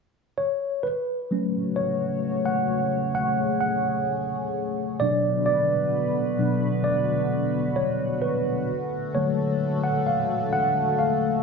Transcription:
0.38 tine electric piano C#5
0.83 tine electric piano B4
1.30 analog synth pad C#3 A3 F#4 C#5, tine electric piano F#3 A3 C#4
1.76 tine electric piano C#5
2.46 tine electric piano F#5
3.15 analog synth pad G#4, tine electric piano F#5
3.61 tine electric piano F#5
5.00 tine electric piano B2 F#3 D4 D5, analog synth pad D3 B3 F#4 B4
5.46 tine electric piano D5
6.39 tine electric piano B2 F#3 D4
6.84 tine electric piano D5
7.76 tine electric piano C#5
8.22 tine electric piano B4
8.70 analog synth pad D3 A3 A4
9.15 tine electric piano D3 F#3 A3 C#5
9.84 tine electric piano F#5
10.07 tine electric piano F5
10.53 tine electric piano F#5
10.99 tine electric piano F5

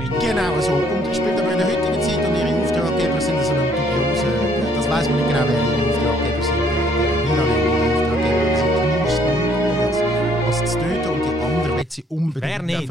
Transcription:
Already playing: viola section A#4
0.10 double bass section D#2, bassoon D#3, cello section F#4, viola section F#4, violin section A#4 F#5
0.34 viola section D#4, violin section F#4 D#5
0.57 bassoon F#3, viola section F#4, violin section A#4 F#5
0.79 bassoon F3, viola section D#4, violin section F#4 D#5
1.02 bassoon F#3, cello section D#4, viola section F#4, violin section A#4 F#5
1.26 viola section D#4, violin section F#4 D#5
1.48 viola section F#4, violin section A#4 F#5
1.73 viola section D#4, violin section F#4 D#5
1.94 bassoon G#3, cello section A#3, viola section F#4, violin section A#4 F#5
2.17 viola section D#4, violin section F#4 D#5
2.39 cello section B3, viola section F#4, violin section A#4 F#5
2.60 viola section D#4, violin section F#4 D#5
2.83 bassoon F#3, cello section C#4, viola section F#4, violin section A#4 F#5
3.04 viola section D#4, violin section D#5
3.09 violin section F#4
3.27 cello section D#4, viola section F#4, violin section F#5
3.31 violin section A#4
3.50 viola section D#4, violin section F#4 D#5
3.72 double bass section D2, bassoon F3, viola section F4, cello section F4, violin section A#4 D5
3.95 viola section G#4, violin section D5 F5
4.18 cello section G#3, viola section F4, violin section A#4 D5
4.39 viola section G#4, violin section D5 F5
4.62 bassoon D3, cello section A#3, viola section F4, violin section A#4 D5
4.85 viola section G#4, violin section D5 F5
5.07 cello section B3, viola section F4, violin section A#4 D5
5.32 viola section G#4, violin section D5 F5
5.53 cello section A#3, viola section F4, violin section A#4 D5
5.74 viola section G#4, violin section D5 F5
5.96 cello section D4, viola section F4, violin section A#4 D5
6.18 viola section G#4, violin section D5 F5
6.38 viola section F4, cello section F4, violin section A#4
6.43 violin section D5
6.60 viola section G#4, violin section D5
6.64 violin section F5
6.81 viola section F4, violin section A#4
6.87 violin section D5
7.04 viola section G#4, violin section D5
7.08 violin section F5
7.26 double bass section D#2, bassoon D#3, viola section D#4, cello section F#4, violin section A#4 F#5
7.48 violin section F#4, viola section F#4
7.53 violin section D#5
7.68 violin section A#4
7.73 viola section D#4, violin section F#5
7.91 violin section F#4, viola section F#4
7.97 violin section D#5
8.13 bassoon F#3, viola section D#4, cello section G#4, violin section A#4
8.18 violin section F#5
8.35 violin section F#4, viola section F#4
8.40 violin section D#5
8.57 viola section D#4, cello section F#4, violin section A#4 F#5
8.79 violin section F#4, viola section F#4
8.84 violin section D#5
9.02 double bass section B1, bassoon G#3, cello section D#4, viola section D#4, violin section B4 F#5
9.26 viola section F#4, violin section D#5
9.48 viola section D#4, violin section B4 F#5
9.71 viola section F#4, violin section D#5
9.93 double bass section A#1, cello section F4, violin section G#4 D5
9.97 viola section F4
10.17 viola section D4, violin section F4 A#4
10.41 bassoon F3, viola section F4, violin section G#4 D5
10.64 viola section D4, violin section F4 A#4
10.89 double bass section D#2, bassoon D#3, viola section A#3, cello section F#4, violin section F#4 D#5
11.14 viola section D#4, violin section D#4 A#4
11.40 viola section A#3, violin section F#4 D#5
11.63 viola section D#4
11.68 violin section D#4 A#4

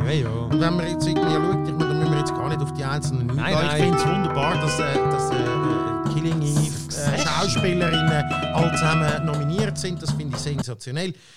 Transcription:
Already playing: double bass E2, qanun E4 F#4
0.01 darbuka dum
0.26 darbuka tek
0.37 darbuka ka
0.51 qanun D#4, darbuka dum
0.65 darbuka ka
0.77 darbuka ka
1.01 darbuka dum
1.16 qanun G4
1.22 qanun F#4
1.27 qanun G4, darbuka tek
1.52 darbuka dum
1.78 qanun F#4, darbuka ka
1.91 darbuka ka
2.02 double bass E2, qanun E4, darbuka dum
2.28 darbuka tek
2.41 darbuka ka
2.53 darbuka dum
2.67 darbuka ka
2.79 darbuka ka
3.04 darbuka dum
3.29 darbuka tek
3.55 darbuka dum
3.79 qanun G4, darbuka ka
3.93 qanun A4, darbuka ka
3.99 qanun B4
4.05 qanun A4, darbuka dum
4.30 darbuka tek
4.42 qanun B4, darbuka ka
4.51 qanun C5 D#5, darbuka dum
4.67 qanun B4
4.79 qanun A4, darbuka ka
4.95 qanun G4
5.05 darbuka dum
5.31 qanun F#4, darbuka tek
5.39 qanun E4
5.46 qanun F#4
5.55 darbuka dum
5.63 qanun D#4
5.68 qanun E4, darbuka ka
5.81 darbuka ka
6.05 double bass E2, riq, darbuka dum
6.31 riq, darbuka tek
6.44 darbuka ka
6.56 riq, darbuka dum
6.82 darbuka ka
7.06 riq, darbuka dum
7.18 qanun E5
7.31 riq, darbuka tek
7.56 qanun D#5, riq, darbuka dum
7.82 qanun E5, darbuka ka
7.93 qanun F#5, riq, darbuka ka
8.07 riq, darbuka dum
8.31 qanun E5, riq, darbuka tek
8.42 qanun D#5, darbuka ka
8.58 qanun E5 F#5, riq, darbuka dum
8.71 qanun D#5 E5, darbuka ka
8.83 qanun D#5, darbuka ka
8.93 qanun E5
9.08 riq, darbuka dum
9.34 riq
9.58 riq, darbuka dum
9.84 darbuka ka
9.97 riq, darbuka ka
10.08 double bass E2, riq, darbuka dum
10.33 riq, darbuka tek
10.46 darbuka ka
10.58 riq, darbuka dum

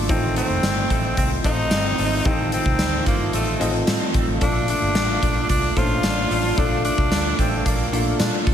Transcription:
Already playing: grand piano A#2 D4 F4 A4 D5, clean electric guitar A3 D4, analog synth pad C6
0.08 fingered electric bass A1, grand piano A2 C4 D#4 F4 A4 D#5, clean electric guitar D#3, tenor saxophone C4, analog synth pad F4 D#5 A5, kick, closed hi-hat
0.36 clean electric guitar A3, tenor saxophone C4, closed hi-hat
0.50 fingered electric bass F1
0.63 fingered electric bass G1, clean electric guitar C4, snare, closed hi-hat, tambourine
0.90 fingered electric bass A1, clean electric guitar A3, kick, closed hi-hat
1.17 fingered electric bass C2, clean electric guitar C4, tenor saxophone C4, kick, closed hi-hat
1.44 fingered electric bass A1, clean electric guitar A3, grand piano C4 D#4 F4 A4 D#5, tenor saxophone D#4, kick, closed hi-hat
1.71 fingered electric bass G1, clean electric guitar C4, snare, closed hi-hat, tambourine
1.98 fingered electric bass G#1, clean electric guitar A3, open hi-hat
2.25 fingered electric bass A1, grand piano A2 C4 D#4 F4 G4 D#5, clean electric guitar D#3, tenor saxophone C4, kick, closed hi-hat
2.32 grand piano A4
2.52 clean electric guitar A3, tenor saxophone C4, closed hi-hat
2.66 fingered electric bass C2, kick
2.79 fingered electric bass D2, clean electric guitar C4, snare, closed hi-hat, tambourine
3.06 fingered electric bass G1, clean electric guitar A3, tenor saxophone A#3, kick, closed hi-hat
3.33 fingered electric bass A1, tenor saxophone A3, clean electric guitar C4, closed hi-hat
3.60 fingered electric bass A1, clean electric guitar A3, grand piano C4 D#4 F4 A4 D#5, closed hi-hat
3.87 fingered electric bass A2, clean electric guitar C4, snare, closed hi-hat, tambourine
4.14 fingered electric bass A1, clean electric guitar A3, kick, closed hi-hat
4.28 fingered electric bass A1
4.41 fingered electric bass A#1, grand piano A#2 A3 D4 F4 A4 D5, clean electric guitar A3, tenor saxophone D4, analog synth pad D5 F5, kick, closed hi-hat
4.68 clean electric guitar A3, tenor saxophone D4, closed hi-hat
4.82 fingered electric bass G1
4.95 fingered electric bass A1, clean electric guitar D4, snare, closed hi-hat, tambourine
5.22 fingered electric bass A#1, clean electric guitar A3, kick, closed hi-hat
5.49 fingered electric bass C2, clean electric guitar D4, tenor saxophone D4, kick, closed hi-hat
5.76 fingered electric bass A#1, grand piano A#2 C#4 F4 A4 C5, clean electric guitar A3, tenor saxophone F4, kick, closed hi-hat
5.82 grand piano D4
6.03 fingered electric bass A1, clean electric guitar D4, snare, closed hi-hat, tambourine
6.31 fingered electric bass A1, clean electric guitar A3, open hi-hat
6.58 fingered electric bass A#1, grand piano A#2 A3 D4 F4 A4 D5, clean electric guitar A3, tenor saxophone D4, kick, closed hi-hat
6.85 clean electric guitar A3, tenor saxophone D4, closed hi-hat
6.98 fingered electric bass C2, kick
7.12 fingered electric bass D2, clean electric guitar D4, snare, closed hi-hat, tambourine
7.39 fingered electric bass A1, clean electric guitar A3, tenor saxophone C4, kick, closed hi-hat
7.66 fingered electric bass A#1, tenor saxophone A#3, clean electric guitar D4, kick, closed hi-hat
7.92 fingered electric bass A#1, grand piano A#2 D4 F4 A4 F5, clean electric guitar A3, closed hi-hat
8.20 fingered electric bass A#2, clean electric guitar D4, snare, closed hi-hat, tambourine
8.46 fingered electric bass A#1, clean electric guitar A3, kick, open hi-hat

